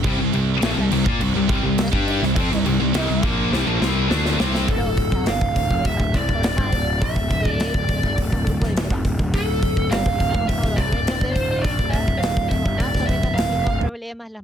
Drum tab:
CC |x-x-x-x-x-x-x-x-|x-x-x-x---------|----------------|----------------|
HH |----------------|----------------|o-o-o-o-o-o-o-o-|o-o-o-o-o-o-o-o-|
SD |----o-------o--o|-o--o---o-o-oooo|----o-------o---|----o------oo---|
FT |----------------|----------------|----------------|----------------|
BD |o------o--o--o--|o-----o---------|o-oo-ooooooo-oo-|oooo-ooooooo-ooo|

CC |----------------|----------------|
HH |o-o-o-o-o-o-o-o-|o-o-o-o-o-o-o---|
SD |----o----o--o---|----o----o--o---|
FT |----------------|---------------o|
BD |o-oo-ooooooo-oo-|oooo-ooooooo--o-|